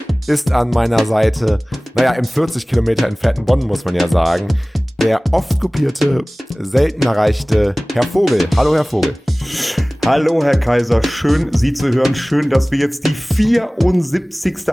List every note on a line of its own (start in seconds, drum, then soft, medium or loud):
0.09 kick medium
0.09 closed hi-hat soft
0.22 open hi-hat medium
0.34 snare soft
0.34 closed hi-hat medium
0.46 kick medium
0.46 closed hi-hat medium
0.46 muted conga soft
0.60 closed hi-hat soft
0.72 kick medium
0.72 closed hi-hat medium
0.72 muted conga soft
0.86 closed hi-hat soft
0.97 snare loud
0.97 closed hi-hat medium
0.97 high conga medium
1.10 closed hi-hat soft
1.23 kick medium
1.23 closed hi-hat medium
1.35 closed hi-hat soft
1.35 low conga medium
1.48 kick medium
1.48 closed hi-hat medium
1.48 muted conga soft
1.60 closed hi-hat soft
1.72 snare soft
1.72 closed hi-hat medium
1.72 muted conga soft
1.72 low conga medium
1.86 snare soft
1.86 closed hi-hat soft
1.98 snare medium
1.98 closed hi-hat medium
1.98 high conga soft
2.09 high conga medium
2.24 open hi-hat medium
2.36 snare soft
2.36 closed hi-hat medium
2.47 closed hi-hat medium
2.47 muted conga medium
2.61 closed hi-hat soft
2.74 kick medium
2.74 closed hi-hat medium
2.86 closed hi-hat medium
2.98 snare loud
2.98 closed hi-hat medium
2.98 high conga medium
3.11 closed hi-hat soft
3.24 kick medium
3.24 closed hi-hat medium
3.36 closed hi-hat soft
3.36 low conga medium
3.48 kick medium
3.48 closed hi-hat medium
3.48 muted conga soft
3.61 closed hi-hat soft
3.73 snare soft
3.73 closed hi-hat medium
3.73 muted conga soft
3.73 low conga medium
3.88 snare soft
3.88 closed hi-hat soft
4.00 snare medium
4.00 closed hi-hat medium
4.00 high conga soft
4.11 kick medium
4.11 high conga medium
4.25 open hi-hat medium
4.37 snare soft
4.37 closed hi-hat medium
4.49 kick loud
4.49 closed hi-hat medium
4.49 muted conga soft
4.63 closed hi-hat soft
4.75 kick medium
4.75 closed hi-hat medium
4.75 muted conga soft
4.88 closed hi-hat soft
4.99 snare loud
4.99 closed hi-hat medium
4.99 high conga medium
5.13 closed hi-hat soft
5.26 kick medium
5.26 closed hi-hat medium
5.38 closed hi-hat soft
5.38 low conga medium
5.51 kick medium
5.51 closed hi-hat medium
5.51 muted conga soft
5.63 closed hi-hat soft
5.75 snare soft
5.75 closed hi-hat medium
5.75 muted conga medium
5.75 low conga medium
5.89 snare soft
5.89 closed hi-hat soft
6.01 snare medium
6.01 closed hi-hat medium
6.01 high conga soft
6.11 high conga medium
6.27 open hi-hat medium
6.39 snare soft
6.39 closed hi-hat medium
6.50 closed hi-hat medium
6.50 muted conga medium
6.65 closed hi-hat soft
6.77 kick medium
6.77 closed hi-hat medium
6.90 closed hi-hat soft
7.01 snare loud
7.01 closed hi-hat medium
7.01 high conga medium
7.14 closed hi-hat soft
7.27 kick medium
7.27 closed hi-hat medium
7.39 closed hi-hat soft
7.39 low conga medium
7.52 kick medium
7.52 snare medium
7.52 closed hi-hat medium
7.52 muted conga soft
7.64 closed hi-hat soft
7.77 snare medium
7.77 closed hi-hat medium
7.77 muted conga medium
7.77 low conga medium
7.90 snare medium
7.90 closed hi-hat soft
8.02 snare medium
8.02 closed hi-hat medium
8.02 high conga soft
8.14 closed hi-hat soft
8.14 high conga medium
8.27 snare medium
8.27 open hi-hat medium
8.39 snare medium
8.39 closed hi-hat medium
8.39 high conga soft
8.52 kick loud
8.52 closed hi-hat medium
8.52 crash medium
8.52 muted conga soft
8.65 closed hi-hat soft
8.78 closed hi-hat medium
8.78 muted conga soft
8.90 closed hi-hat medium
9.02 snare loud
9.02 closed hi-hat medium
9.02 high conga medium
9.15 closed hi-hat soft
9.28 kick medium
9.28 open hi-hat medium
9.40 closed hi-hat soft
9.40 low conga medium
9.52 closed hi-hat medium
9.52 muted conga soft
9.78 kick medium
9.78 snare soft
9.78 closed hi-hat medium
9.78 muted conga soft
9.78 low conga medium
9.91 snare soft
9.91 closed hi-hat soft
10.03 snare loud
10.03 closed hi-hat medium
10.03 high conga medium
10.15 high conga medium
10.29 closed hi-hat medium
10.41 snare soft
10.41 closed hi-hat medium
10.53 kick loud
10.53 closed hi-hat medium
10.53 muted conga medium
10.67 closed hi-hat soft
10.79 closed hi-hat medium
10.92 kick medium
10.92 closed hi-hat soft
11.04 snare loud
11.04 closed hi-hat medium
11.04 high conga medium
11.17 closed hi-hat soft
11.29 kick medium
11.29 open hi-hat medium
11.41 closed hi-hat soft
11.41 low conga medium
11.53 kick loud
11.53 closed hi-hat medium
11.53 muted conga soft
11.80 snare soft
11.80 closed hi-hat medium
11.80 muted conga medium
11.80 low conga medium
11.92 snare soft
11.92 closed hi-hat soft
12.05 snare medium
12.05 closed hi-hat medium
12.05 high conga medium
12.16 high conga medium
12.30 closed hi-hat medium
12.43 snare soft
12.43 closed hi-hat medium
12.55 kick loud
12.55 closed hi-hat medium
12.55 muted conga medium
12.68 closed hi-hat soft
12.81 closed hi-hat medium
12.81 muted conga soft
12.93 closed hi-hat medium
13.05 snare loud
13.05 closed hi-hat medium
13.05 high conga medium
13.18 closed hi-hat soft
13.30 kick medium
13.30 open hi-hat medium
13.43 closed hi-hat medium
13.43 low conga medium
13.55 closed hi-hat medium
13.55 muted conga soft
13.80 kick medium
13.80 snare soft
13.80 closed hi-hat medium
13.80 muted conga soft
13.80 low conga medium